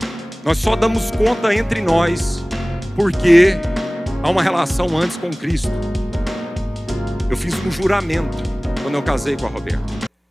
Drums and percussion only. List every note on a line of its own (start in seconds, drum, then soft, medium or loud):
0.01 cross-stick medium
0.01 snare loud
0.01 closed hi-hat medium
0.19 closed hi-hat soft
0.32 closed hi-hat medium
0.50 kick medium
0.50 closed hi-hat soft
0.63 kick loud
0.63 closed hi-hat medium
0.82 closed hi-hat soft
0.95 kick medium
0.95 closed hi-hat medium
1.13 kick loud
1.13 closed hi-hat medium
1.26 cross-stick loud
1.26 snare loud
1.26 closed hi-hat loud
1.56 kick medium
1.56 closed hi-hat medium
1.76 closed hi-hat soft
1.88 closed hi-hat medium
2.07 closed hi-hat soft
2.20 kick loud
2.20 closed hi-hat medium
2.38 closed hi-hat medium
2.51 cross-stick medium
2.51 snare loud
2.51 closed hi-hat medium
2.82 closed hi-hat medium
3.00 closed hi-hat soft
3.13 kick loud
3.13 closed hi-hat medium
3.32 closed hi-hat soft
3.45 kick medium
3.45 closed hi-hat medium
3.63 kick loud
3.63 closed hi-hat medium
3.76 cross-stick loud
3.76 snare loud
3.76 closed hi-hat loud
4.06 kick medium
4.06 closed hi-hat medium
4.26 closed hi-hat medium
4.39 closed hi-hat loud
4.57 closed hi-hat soft
4.70 kick loud
4.70 closed hi-hat medium
4.88 snare soft
4.88 closed hi-hat medium
5.01 cross-stick medium
5.01 snare loud
5.01 closed hi-hat medium
5.32 closed hi-hat medium
5.50 kick medium
5.50 closed hi-hat soft
5.64 kick loud
5.64 closed hi-hat medium
5.82 closed hi-hat soft
5.95 kick medium
5.95 closed hi-hat medium
6.13 kick loud
6.13 closed hi-hat medium
6.27 cross-stick loud
6.27 snare loud
6.27 closed hi-hat loud
6.56 kick medium
6.56 closed hi-hat medium
6.76 closed hi-hat medium
6.89 closed hi-hat loud
7.07 closed hi-hat soft
7.20 kick loud
7.20 closed hi-hat medium
7.38 closed hi-hat medium
7.51 cross-stick medium
7.51 snare loud
7.51 closed hi-hat medium
7.82 closed hi-hat medium
8.00 closed hi-hat soft
8.14 kick loud
8.14 closed hi-hat medium
8.32 closed hi-hat soft
8.45 kick medium
8.45 closed hi-hat medium
8.63 kick loud
8.63 closed hi-hat medium
8.77 cross-stick medium
8.77 snare loud
8.77 closed hi-hat loud
8.95 closed hi-hat soft
9.06 kick medium
9.06 closed hi-hat medium
9.26 closed hi-hat medium
9.39 closed hi-hat loud
9.57 closed hi-hat soft
9.70 kick loud
9.70 closed hi-hat medium
9.88 snare soft
9.88 closed hi-hat medium
10.01 cross-stick medium
10.01 snare loud
10.01 closed hi-hat medium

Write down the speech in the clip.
Nós só damos conta entre nós porque há uma relação antes com Cristo. Eu fiz um juramento quando eu casei com a Roberta,